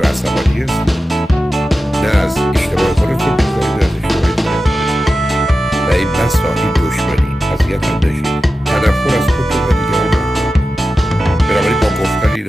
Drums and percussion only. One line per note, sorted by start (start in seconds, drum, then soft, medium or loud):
0.03 kick loud
0.03 snare loud
0.25 closed hi-hat loud
0.35 snare medium
0.46 kick loud
0.68 closed hi-hat medium
0.87 kick loud
0.87 snare loud
1.10 closed hi-hat medium
1.30 kick loud
1.52 closed hi-hat medium
1.71 kick loud
1.71 snare loud
1.93 closed hi-hat medium
2.14 kick loud
2.36 closed hi-hat medium
2.55 kick loud
2.55 snare loud
2.77 snare medium
2.77 open hi-hat medium
2.97 kick loud
2.97 hi-hat pedal medium
3.19 closed hi-hat medium
3.39 kick loud
3.39 snare loud
3.61 closed hi-hat medium
3.81 kick loud
3.81 snare medium
4.10 snare medium
4.23 kick loud
4.23 snare medium
4.38 snare loud
4.66 kick loud
4.66 crash loud
4.88 closed hi-hat medium
5.07 kick loud
5.07 cross-stick loud
5.29 closed hi-hat medium
5.50 kick loud
5.72 closed hi-hat medium
5.92 kick loud
5.92 cross-stick medium
6.14 closed hi-hat medium
6.34 kick loud
6.56 closed hi-hat medium
6.75 kick loud
6.75 cross-stick loud
6.98 closed hi-hat medium
7.08 cross-stick medium
7.18 kick loud
7.41 closed hi-hat medium
7.60 kick loud
7.60 cross-stick medium
7.83 cross-stick medium
7.83 closed hi-hat medium
8.02 kick loud
8.24 closed hi-hat medium
8.44 kick loud
8.44 cross-stick loud
8.66 closed hi-hat loud
8.86 kick loud
9.09 closed hi-hat medium
9.28 kick loud
9.28 cross-stick loud
9.51 closed hi-hat medium
9.71 kick loud
9.93 closed hi-hat medium
10.13 kick loud
10.13 cross-stick loud
10.35 closed hi-hat loud
10.55 kick loud
10.78 closed hi-hat medium
10.97 kick loud
10.97 snare medium
11.11 mid tom medium
11.26 floor tom loud
11.40 kick loud
11.40 crash medium
11.62 closed hi-hat medium
11.82 kick loud
11.82 snare loud
12.05 closed hi-hat loud
12.24 kick loud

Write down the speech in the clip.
و عصبانی هستید. نه از اشتباه خودتون می‌گذارید نه از اشتباه دیگران. و این بسا این دشمنی اذیت هم نشید. تنفر از خودتون و دیگران هر دو هست. بنابراین با گفتن این